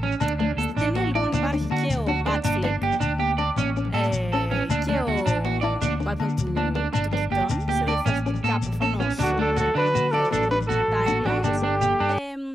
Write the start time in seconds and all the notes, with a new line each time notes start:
Already playing: A1
0.03 C#4, low conga
0.12 shekere
0.20 D2 D4, high conga, low agogo, shekere
0.39 A3 D4, low conga
0.57 D2 A4, high conga, low conga
0.67 low conga, shekere
0.76 A1 D4, low agogo, shekere
0.95 F#4, high conga, low conga
1.15 E4 D5, low agogo
1.32 D2 D4, high conga, low conga, shekere
1.52 D4, shekere
1.61 low conga
1.70 D3 F#4, high conga, low agogo
1.80 shekere
1.89 D2, shekere
1.97 low conga
2.06 D4 F#4, high conga, low conga, low agogo
2.26 B3 D4, low conga
2.44 G1 D4, high conga, low agogo, shekere
2.63 B3 D4, low conga
2.81 G1 G4, high conga, low conga
2.91 low conga, shekere
3.00 D2 D4, low agogo, shekere
3.19 G4, high conga
3.38 D4 D5, low agogo
3.56 A1 C#4, high conga, low conga, shekere
3.77 C#4, shekere
3.85 low conga
3.94 A2 A4, high conga, low agogo
4.04 shekere
4.12 A1, shekere
4.23 low conga
4.33 C#4 A4, low conga, low agogo
4.51 B3 C#4, low conga
4.69 D2 D4, high conga, low agogo, shekere
4.89 A3 D4, low conga
5.07 D2 F#4, high conga
5.17 low conga, shekere
5.26 A1 D4, low agogo, shekere
5.45 F#4, high conga, low conga
5.61 E4 D5, low agogo
5.82 D2 D4, high conga, low conga, shekere
6.00 D4, shekere
6.09 low conga
6.20 D3, high conga, low agogo
6.29 shekere
6.38 D2, shekere
6.47 low conga
6.56 D4, high conga, low conga, low agogo
6.75 B3 D4, low conga
6.93 G1 D4, high conga, low agogo, shekere
7.11 B3 D4, low conga
7.31 G1 G4, high conga
7.40 low conga
7.49 D2, muted clean electric guitar stroke, low agogo, shekere
7.58 low conga, shekere
7.68 G4, high conga, low conga, shekere
7.87 D4 D5, low conga, low agogo, shekere
8.06 A1 C#4, high conga, low conga, shekere
8.16 low conga, shekere
8.25 C#4, low conga, shekere
8.34 low conga, shekere
8.44 A2 A4, high conga, low conga, low agogo, shekere
8.53 low conga
8.62 A1, low conga, shekere
8.73 low conga, shekere
8.81 C#4 A4, high conga, low agogo
8.90 low conga
8.99 B3 C#4, low conga, shekere
9.09 low conga, shekere
9.19 D2 D4, high conga, low conga, low agogo, shekere
9.23 D3 F#4
9.29 low conga
9.38 F#3 A3 D4 A4
9.57 F#3 F#4 A4, high conga, shekere
9.66 low conga
9.75 D3 F#3 D4 B4, low agogo
9.86 shekere
9.94 F#4, high conga, low conga, shekere
10.12 F#3 A4 D5, muted nylon-string guitar stroke, low agogo
10.24 shekere
10.31 A1 D4 A4, high conga, low conga, shekere
10.35 F#3
10.42 low conga, shekere
10.51 G3 D4 B4
10.60 low conga, shekere
10.67 F#4 A4, high conga, low agogo, shekere
10.72 F#3
10.88 A1, low conga, shekere
10.97 low conga
11.06 D4 F#4, high conga, low agogo, shekere
11.25 A1 D3 B3 D4 F#4, low conga
11.44 G1 D3 D4 G4, high conga, low conga, low agogo, shekere
11.54 low conga
11.62 B3 D4
11.81 G4, high conga, shekere
11.91 low conga
12.00 G2 D4, low agogo
12.10 shekere